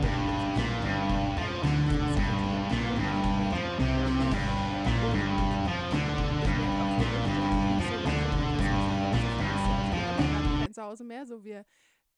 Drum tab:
CC |x-x-x-x-x-x-x-x-|x-x-x-x-x-x-----|x-x-x-x-x-x-x-x-|x-x-x-x-x-x-x-x-|
SD |----o-------o---|----o--o----o-oo|----o-------o---|----o--o----o---|
BD |o-------o-----o-|o-------o-------|o-------o-----o-|o-------o-----o-|

CC |x-x-x-x-x-x-x-x-|
SD |----o-------o---|
BD |o-------o-----o-|